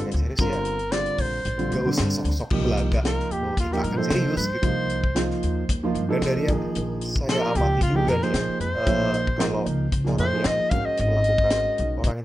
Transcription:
Already playing: D3 G3 C4 F4
0.02 muted upright bass stroke
0.11 D2, closed hi-hat
0.29 muted upright bass stroke
0.37 G1 D3 G3 C4 F4 A#4, kick, closed hi-hat
0.52 closed hi-hat
0.65 closed hi-hat
0.79 closed hi-hat
0.91 D3 G3 C4 F4 D5, snare, closed hi-hat
1.06 closed hi-hat
1.18 A#1 C5, kick, open hi-hat
1.45 A#1, closed hi-hat
1.58 D3 G3 C4 F4, closed hi-hat
1.71 D2, closed hi-hat
1.85 D3 G3 C4 D4
1.97 G2, snare, closed hi-hat
2.13 muted upright bass stroke
2.24 D2, closed hi-hat
2.39 muted upright bass stroke, closed hi-hat
2.50 C2 F3 A#3 D#4 G4, kick, crash
2.77 closed hi-hat
2.92 kick, snare
3.03 F3 A#3 D#4 F4 A#4, snare, closed hi-hat
3.20 snare
3.31 D#2 G4, closed hi-hat
3.57 D#2 F4, kick, closed hi-hat
3.71 F3 A#3 D#4 G4 A#4, snare
3.83 G2 A#4, closed hi-hat
3.96 F3 A#3 D#4 A4 C5
4.10 C3, snare, closed hi-hat
4.24 muted upright bass stroke
4.36 G2 C5, closed hi-hat
4.50 muted upright bass stroke
4.62 C2 F3 A#3 D#4 F4, kick, closed hi-hat
4.89 closed hi-hat
5.04 kick
5.15 F3 A#3 D#4 F4, snare, closed hi-hat
5.31 snare
5.43 D#2, closed hi-hat
5.69 D#2, kick, closed hi-hat
5.83 F3 A#3 D#4 F4
5.95 G2, closed hi-hat
6.09 F3 A#3 D#4 A4
6.22 C3, snare, closed hi-hat
6.36 muted upright bass stroke
6.48 A#1 F3 A#3 D#4 G#4, kick, closed hi-hat
6.63 muted upright bass stroke
6.75 A#1, closed hi-hat
7.01 closed hi-hat
7.16 kick
7.27 F3 A#3 D#4 G4 A#4, snare, closed hi-hat
7.55 C#2 G4, closed hi-hat
7.81 C#2 F4, kick, closed hi-hat
7.94 F3 A#3 D#4 G4 G#4
8.07 F2 A#4, closed hi-hat
8.22 F3 A#3 D#4 G#4 C5, snare
8.34 A#2, snare, closed hi-hat
8.48 muted upright bass stroke
8.60 F2 C5, closed hi-hat
8.75 muted upright bass stroke
8.86 A#1 F3 A#3 D#4 F4, kick, closed hi-hat
9.14 closed hi-hat
9.27 kick
9.38 F3 A#3 D#4 A#4, snare, closed hi-hat
9.66 C#2, closed hi-hat
9.92 C#2, kick, closed hi-hat
10.04 F3 A#3 D#4 G#4, snare
10.18 F2 C5, closed hi-hat
10.33 F3 A#3 D#4 G#4
10.44 A#2 D#5, snare, closed hi-hat
10.60 muted upright bass stroke
10.70 G#1 G#3 C#4 F#4 A#4 F5, kick, closed hi-hat
10.85 D#5, muted upright bass stroke
10.97 G#1 D#5, closed hi-hat
11.24 closed hi-hat
11.38 kick
11.50 G#3 C#4 F#4 A#4, snare, closed hi-hat
11.78 B1, closed hi-hat
12.04 B1, kick, closed hi-hat

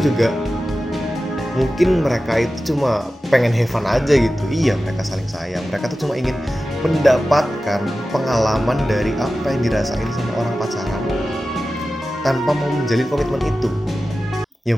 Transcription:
Already playing: G#2 G#3 C4 D#4 G#4
0.22 D#2 D#4, closed hi-hat
0.46 kick, snare, closed hi-hat
0.69 kick, closed hi-hat
0.92 D#4, snare, closed hi-hat
1.15 C4, closed hi-hat
1.38 A#1 C4, closed hi-hat
1.61 kick, closed hi-hat
1.84 D#2 C#4, kick, closed hi-hat
2.08 snare, closed hi-hat
2.31 D#4, snare, closed hi-hat
2.55 closed hi-hat
2.77 C#4, closed hi-hat
3.01 closed hi-hat
3.24 C4, snare, closed hi-hat
3.47 closed hi-hat
3.69 A#1, closed hi-hat
3.93 D#2 C#4, kick, closed hi-hat
4.16 G#1 D#4, kick, closed hi-hat
4.39 G#1 D#4, closed hi-hat
4.63 F#4, snare, closed hi-hat
4.86 C#4, closed hi-hat
5.09 closed hi-hat
5.32 closed hi-hat
5.55 snare, closed hi-hat
5.78 D#4, closed hi-hat
6.01 F#4, closed hi-hat
6.24 D#2 D#4, kick, closed hi-hat
6.47 F#1 G#3 A#3 C#4 F4, kick, closed hi-hat
6.71 closed hi-hat
6.93 D#4, snare, closed hi-hat
7.17 closed hi-hat
7.40 C#4, closed hi-hat
7.63 closed hi-hat
7.86 C4, snare, closed hi-hat
8.10 closed hi-hat
8.32 C#2, closed hi-hat
8.55 D2 C#4, kick, snare, closed hi-hat
8.78 D#2 F#3 G#3 C#4 D#4 F4, kick, closed hi-hat
9.01 D#2 D#4, kick, snare, closed hi-hat
9.25 F#4, snare, closed hi-hat
9.48 C#4, snare, closed hi-hat
9.71 kick, closed hi-hat
9.95 kick, closed hi-hat
10.17 snare, closed hi-hat
10.40 D#4, closed hi-hat
10.63 F#4, closed hi-hat
10.87 A#1 D#4, kick, closed hi-hat
11.09 D#2 C4 C#5, kick, crash
11.33 closed hi-hat
11.56 C#4 C5, snare, closed hi-hat
11.79 closed hi-hat
12.02 D#4 A#4, closed hi-hat
12.25 F4, closed hi-hat
12.48 F#4, snare, closed hi-hat
12.71 D#4, closed hi-hat
12.95 closed hi-hat
13.18 A#1 F4, kick, closed hi-hat
13.41 G#1 F#4, kick, closed hi-hat
13.63 G#1, closed hi-hat
13.87 C#4, snare, closed hi-hat
14.10 G#4, closed hi-hat
14.32 F#4 C#5, closed hi-hat

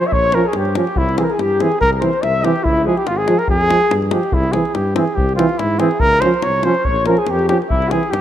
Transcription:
0.04 E5, davul high
0.12 A#1 C#5, davul low
0.24 davul high
0.32 F3 C#4 A#4, davul high
0.45 G#4
0.53 G2 G4, davul high
0.58 G4
0.65 davul high
0.75 F3 C#4 G4, davul high
0.87 davul high
0.96 C2 E4, davul low
1.09 davul high
1.17 E3 C4 G#4 A#4, davul high
1.24 A#4
1.30 G#4, davul high
1.39 G2 G4, davul high
1.60 E3 C4 G#4, davul high
1.72 davul high
1.80 C2 A#4, davul low
1.93 davul high
2.00 E3 C4 C5, davul high
2.13 davul high
2.23 C2 E5, davul high
2.43 E3 C4 G4, davul high
2.56 davul high
2.63 C#2 E4, davul low
2.77 davul high
2.84 F3 G#3 G#4
2.96 G4, davul high
3.07 G#1 F4, davul high
3.17 G#4
3.26 F3 G#3, davul high
3.38 A#4, davul high
3.47 F2 G#4, davul low
3.61 davul high
3.68 F3 G#3, davul high
3.81 davul high
3.91 G2, davul high
4.02 davul high
4.10 F3 G#3 G4, davul high
4.23 davul high
4.32 C2 E4, davul low
4.43 davul high
4.52 E3 C4 G#4, davul high
4.65 davul high
4.74 G2 G4, davul high
4.95 E3 C4 G#4, davul high
5.07 davul high
5.15 C2 G4, davul low
5.29 davul high
5.36 E3 C4 F4, davul high
5.49 davul high
5.58 G#2 E4, davul high
5.79 E3 C4 G#4, davul high
5.91 davul high
6.00 C#2 A#4, davul low
6.13 davul high
6.21 F3 C#4 C5, davul high
6.34 davul high
6.42 C2 C#5, davul high
6.63 F3 C#4 C5, davul high
6.75 davul high
6.85 A#1 C#5, davul low
6.96 davul high
7.06 F3 C#4 A#4, davul high
7.17 G#4, davul high
7.27 F2 G4, davul high
7.31 G4
7.39 davul high
7.48 F3 C#4 G4, davul high
7.62 davul high
7.68 C2 E4, davul low
7.82 davul high
7.90 E3 C4 G#4, davul high
8.03 davul high
8.09 G2 G4, davul high

